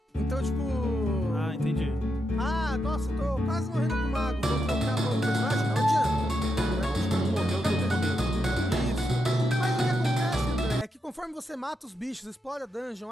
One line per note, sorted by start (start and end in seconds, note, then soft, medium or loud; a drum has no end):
0.14 0.60 D2 medium
0.14 0.65 D3 soft
0.14 0.30 F#3 soft
0.14 0.30 A3 soft
0.14 0.30 C#4 soft
0.40 0.76 F#3 medium
0.40 0.77 A3 soft
0.40 0.77 C#4 medium
0.68 1.02 D2 medium
0.68 1.19 A2 soft
0.83 1.04 F#3 soft
0.83 1.05 A3 medium
0.83 1.05 C#4 medium
1.06 1.18 D2 medium
1.06 1.16 F#3 medium
1.06 1.16 A3 medium
1.06 1.16 C#4 medium
1.22 1.44 A2 medium
1.22 1.73 D3 soft
1.22 1.58 F#3 soft
1.22 1.58 A3 soft
1.22 1.58 C#4 medium
1.59 1.72 D3 medium
1.59 1.97 F#3 soft
1.59 1.97 A3 medium
1.59 1.97 C#4 medium
1.75 2.21 C2 medium
1.75 2.26 A2 medium
2.01 2.17 F#3 soft
2.01 2.17 A3 soft
2.01 2.17 C#4 medium
2.29 2.74 B1 medium
2.29 2.80 B2 soft
2.29 2.65 F#3 soft
2.29 2.65 A3 soft
2.29 2.65 D#4 soft
2.67 3.04 F#3 medium
2.67 3.04 A3 medium
2.67 3.04 D#4 medium
2.82 3.17 B1 medium
2.82 3.34 F#2 medium
3.08 3.25 F#3 medium
3.08 3.25 A3 soft
3.08 3.25 D#4 medium
3.20 3.33 B1 medium
3.36 3.59 F#2 medium
3.36 3.87 B2 medium
3.36 3.62 F#3 soft
3.36 3.62 A3 soft
3.36 3.62 D#4 medium
3.74 3.86 B2 medium
3.74 4.11 F#3 medium
3.74 4.11 A3 medium
3.74 4.11 D#4 medium
3.90 4.35 B1 medium
3.90 4.41 F#2 medium
3.90 4.15 B4 medium
4.15 4.32 F#3 medium
4.15 4.32 A3 medium
4.15 4.32 D#4 medium
4.15 4.43 D#5 medium
4.43 4.78 D2 medium
4.43 4.94 D3 soft
4.43 4.59 F#3 soft
4.43 4.59 A3 medium
4.43 4.59 C#4 medium
4.43 4.68 D5 loud
4.43 pandeiro medium
4.57 pandeiro soft
4.68 5.05 F#3 medium
4.68 5.05 A3 soft
4.68 5.06 C#4 medium
4.68 5.25 E5 medium
4.68 pandeiro medium
4.81 4.93 A2 medium
4.81 pandeiro medium
4.96 5.48 A2 medium
4.96 5.42 A2 medium
4.96 pandeiro medium
5.11 5.46 F#3 medium
5.11 5.47 A3 medium
5.11 5.47 C#4 medium
5.11 pandeiro soft
5.22 5.49 F#5 medium
5.22 pandeiro medium
5.35 pandeiro medium
5.50 5.96 A2 medium
5.50 6.01 D3 medium
5.50 5.66 F#3 medium
5.50 5.66 A3 soft
5.50 5.66 C#4 medium
5.50 5.76 F#5 medium
5.50 pandeiro medium
5.64 pandeiro soft
5.76 6.02 F#3 soft
5.76 6.02 A3 medium
5.76 6.02 C#4 medium
5.76 6.01 A5 medium
5.76 pandeiro medium
5.88 pandeiro medium
6.04 6.38 D2 medium
6.04 6.55 A2 medium
6.04 6.29 A4 medium
6.04 pandeiro medium
6.18 6.40 F#3 medium
6.18 6.41 A3 medium
6.18 6.41 C#4 medium
6.18 pandeiro soft
6.30 6.55 C#5 medium
6.30 pandeiro medium
6.41 6.54 C#2 medium
6.41 6.79 F#3 medium
6.41 6.79 A3 medium
6.41 6.79 D#4 medium
6.41 pandeiro medium
6.57 6.92 B1 medium
6.57 7.08 B2 soft
6.57 6.83 B4 medium
6.57 pandeiro medium
6.71 pandeiro soft
6.83 7.34 C#5 medium
6.83 pandeiro medium
6.95 7.08 F#2 medium
6.95 7.32 F#3 medium
6.95 7.33 A3 medium
6.95 7.33 D#4 medium
6.95 pandeiro medium
7.11 7.56 F#2 medium
7.11 7.62 F#2 medium
7.11 pandeiro medium
7.25 pandeiro soft
7.36 7.53 F#3 medium
7.36 7.53 A3 soft
7.36 7.53 D#4 medium
7.36 7.64 D#5 medium
7.36 pandeiro medium
7.49 pandeiro medium
7.64 8.10 F#2 medium
7.64 8.15 B2 medium
7.64 7.80 F#3 soft
7.64 7.80 A3 medium
7.64 7.81 D#4 medium
7.64 7.90 D#5 loud
7.64 pandeiro medium
7.79 pandeiro soft
7.90 8.27 F#3 medium
7.90 8.27 A3 medium
7.90 8.27 D#4 medium
7.90 8.19 F#5 medium
7.90 pandeiro soft
8.02 pandeiro medium
8.18 8.52 B1 medium
8.18 8.69 F#2 medium
8.18 8.43 D#5 medium
8.18 pandeiro medium
8.32 8.55 F#3 medium
8.32 8.55 A3 medium
8.32 8.55 D#4 medium
8.32 pandeiro soft
8.44 8.69 F#5 medium
8.44 pandeiro medium
8.56 8.68 F#2 medium
8.56 8.97 G3 medium
8.56 8.97 D4 medium
8.56 8.97 E4 medium
8.56 pandeiro medium
8.72 9.06 B1 medium
8.72 9.23 B2 medium
8.72 8.79 E5 medium
8.72 pandeiro medium
8.86 pandeiro soft
8.97 9.34 G3 soft
8.97 9.34 D4 medium
8.97 9.35 E4 medium
8.97 9.23 F#5 medium
8.97 pandeiro medium
9.09 9.22 B2 medium
9.09 pandeiro medium
9.25 9.71 B2 medium
9.25 9.76 B2 medium
9.25 9.51 E5 medium
9.25 pandeiro medium
9.39 9.75 G3 medium
9.39 9.75 D4 medium
9.39 9.76 E4 medium
9.39 pandeiro soft
9.51 9.77 G5 loud
9.51 pandeiro medium
9.63 pandeiro medium
9.79 10.24 B2 medium
9.79 10.30 B2 soft
9.79 10.02 G3 medium
9.79 10.02 D4 soft
9.79 10.02 E4 medium
9.79 10.04 F#5 loud
9.79 pandeiro medium
9.93 pandeiro soft
10.04 10.31 G3 medium
10.04 10.31 D4 medium
10.04 10.31 E4 medium
10.04 10.30 G5 medium
10.04 pandeiro medium
10.16 pandeiro medium
10.32 10.67 B1 medium
10.32 10.81 B2 medium
10.32 10.58 D5 medium
10.32 pandeiro medium
10.47 10.69 G3 medium
10.47 10.69 D4 medium
10.47 10.69 E4 medium
10.47 pandeiro soft
10.58 10.81 E5 medium
10.58 pandeiro medium
10.70 10.81 B2 medium
10.70 10.81 G3 medium
10.70 10.81 C#4 medium
10.70 10.81 E4 medium
10.70 pandeiro medium